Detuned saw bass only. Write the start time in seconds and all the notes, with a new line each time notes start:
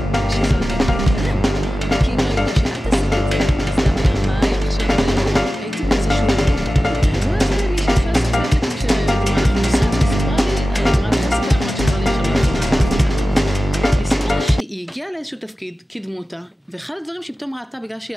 Already playing: G1
0.51 D1
1.06 G1
2.01 F1
2.10 G1
2.84 G1
3.49 G1
4.05 G1
4.98 F1
5.08 G1
5.83 G1
6.47 D1
6.66 A1
7.03 G1
7.97 F1
8.06 A#1
8.81 G1
9.45 A#1
10.01 G1
10.94 F1
11.04 A#1
11.79 G1
12.43 D1
13.00 G1
13.93 F1
14.02 G1